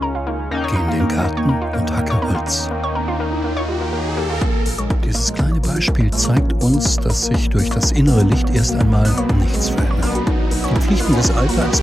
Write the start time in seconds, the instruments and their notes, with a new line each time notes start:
Already playing: detuned saw bass C#2, analog polysynth C#3 G#3 C#4, analog synth pad F4 G#4 C#5 G#5
0.02 synth arpeggio sound A#4
0.15 synth arpeggio sound F4
0.27 synth arpeggio sound A#3, analog synth lead D#4
0.51 detuned saw bass D#2, analog polysynth D#3 A#3 D#4, synth arpeggio sound A#3, analog synth lead C#4, analog synth pad D#4 A#4 C#5 G5, riser
0.64 synth arpeggio sound C#5
0.76 synth arpeggio sound A#4
0.88 analog synth lead A#3, synth arpeggio sound F4
1.00 synth arpeggio sound A#3
1.24 synth arpeggio sound A#3
1.37 analog synth lead A#3, synth arpeggio sound C#5
1.49 synth arpeggio sound A#4
1.61 synth arpeggio sound F4
1.73 synth arpeggio sound A#3, analog synth lead A#3
1.98 synth arpeggio sound A#3
2.10 synth arpeggio sound C#5
2.22 analog synth lead B3, synth arpeggio sound A#4
2.35 synth arpeggio sound F4
2.46 synth arpeggio sound A#3, analog synth lead C#4
2.71 synth arpeggio sound A#3
2.83 analog synth lead A#3, synth arpeggio sound C#5
2.95 synth arpeggio sound A#4
3.08 synth arpeggio sound F4
3.20 synth arpeggio sound A#3
3.32 analog synth lead D#4
3.44 synth arpeggio sound A#3
3.57 synth arpeggio sound C#5
3.68 synth arpeggio sound G3, analog synth lead F4
3.81 synth arpeggio sound A#3
3.93 synth arpeggio sound A#3
4.17 synth arpeggio sound A#3, analog synth lead G4
4.30 synth arpeggio sound F4
4.41 analog synth lead A#3, synth arpeggio sound A#3, analog synth pad F4 A#4 C#5 A#5, kick, closed hi-hat, mid tom, riser
4.66 detuned saw bass A#1, synth arpeggio sound A#3, open hi-hat
4.79 detuned saw bass A#1, analog synth lead G#3, synth arpeggio sound C#5, closed hi-hat
4.90 synth arpeggio sound A#4, kick, closed hi-hat, mid tom
5.03 detuned saw bass A#1, synth arpeggio sound F4, percussion blips
5.15 detuned saw bass A#1, analog polysynth A#2 F3 A#3, synth arpeggio sound A#3, open hi-hat, percussion blips
5.27 analog synth lead G#3, closed hi-hat
5.39 synth arpeggio sound A#3, kick, closed hi-hat, mid tom
5.52 synth arpeggio sound C#5
5.63 detuned saw bass A#1, analog synth lead F3, synth arpeggio sound A#4, open hi-hat
5.76 synth arpeggio sound F4, closed hi-hat
5.88 synth arpeggio sound A#3, kick, closed hi-hat, mid tom
6.01 percussion blips
6.12 detuned saw bass A#1, analog polysynth A#2 F3 A#3, analog synth lead G#3, synth arpeggio sound A#3, open hi-hat
6.25 synth arpeggio sound C#5, closed hi-hat
6.37 analog synth lead C#4, synth arpeggio sound A#4, kick, closed hi-hat, mid tom
6.49 synth arpeggio sound F4
6.61 detuned saw bass A#1, synth arpeggio sound A#3, open hi-hat
6.74 detuned saw bass A#1, analog synth lead A#3, closed hi-hat
6.85 synth arpeggio sound A#3, kick, closed hi-hat, mid tom
6.98 detuned saw bass A#1, synth arpeggio sound C#5, percussion blips
7.10 detuned saw bass A#1, analog polysynth A#2 F3 A#3, synth arpeggio sound A#4, open hi-hat, percussion blips
7.22 analog synth lead A#3, synth arpeggio sound F4, closed hi-hat
7.34 synth arpeggio sound A#3, kick, closed hi-hat, mid tom
7.59 detuned saw bass A#1, synth arpeggio sound A#3, analog synth lead A#3, open hi-hat
7.71 synth arpeggio sound C#5, closed hi-hat, percussion blips
7.83 synth arpeggio sound A#4, kick, closed hi-hat, mid tom
7.96 synth arpeggio sound F4
8.07 detuned saw bass A#1, analog polysynth B2 F#3 A#3, synth arpeggio sound A#3, analog synth lead B3, open hi-hat
8.20 closed hi-hat
8.32 synth arpeggio sound A#3, analog synth lead B3, analog synth pad F#4 A#4 D#5 A#5, kick, closed hi-hat, mid tom
8.44 synth arpeggio sound C#5
8.56 detuned saw bass B1, synth arpeggio sound A#4, open hi-hat
8.69 detuned saw bass B1, analog synth lead A#3, synth arpeggio sound F#4, closed hi-hat
8.81 synth arpeggio sound A#3, kick, closed hi-hat, mid tom
8.93 detuned saw bass B1, percussion blips
9.05 detuned saw bass B1, analog polysynth B2 F#3 B3, synth arpeggio sound A#3, open hi-hat, percussion blips
9.18 analog synth lead A#3, synth arpeggio sound C#5, closed hi-hat
9.29 synth arpeggio sound A#4, kick, closed hi-hat, mid tom
9.42 synth arpeggio sound F#4
9.54 detuned saw bass B1, analog synth lead G#3, synth arpeggio sound A#3, open hi-hat
9.66 closed hi-hat
9.78 synth arpeggio sound A#3, kick, closed hi-hat, mid tom
9.91 synth arpeggio sound C#5, percussion blips
10.03 detuned saw bass B1, analog polysynth B2 F#3 B3, analog synth lead A#3, synth arpeggio sound A#4, open hi-hat
10.15 synth arpeggio sound F#4, closed hi-hat
10.27 synth arpeggio sound A#3, analog synth lead D#4, kick, closed hi-hat, mid tom
10.51 detuned saw bass B1, synth arpeggio sound A#3, open hi-hat
10.64 detuned saw bass B1, analog synth lead C#4, synth arpeggio sound C#5, closed hi-hat
10.76 synth arpeggio sound A#4, kick, closed hi-hat, mid tom
10.88 detuned saw bass B1, synth arpeggio sound F#4, percussion blips
11.00 detuned saw bass B1, analog polysynth B2 F#3 B3, synth arpeggio sound A#3, open hi-hat, percussion blips
11.13 analog synth lead C#4, closed hi-hat
11.24 synth arpeggio sound A#3, kick, closed hi-hat, mid tom
11.37 synth arpeggio sound C#5
11.49 detuned saw bass B1, analog synth lead A#3, synth arpeggio sound A#4, open hi-hat
11.61 analog polysynth B2 F#3 B3, synth arpeggio sound F#4, closed hi-hat, percussion blips
11.73 synth arpeggio sound A#3, kick, closed hi-hat, mid tom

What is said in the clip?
Geh in den Garten und hacke Holz. Dieses kleine Beispiel zeigt uns, dass sich durch das innere Licht erst einmal nichts verändert. Die Pflichten des Alltags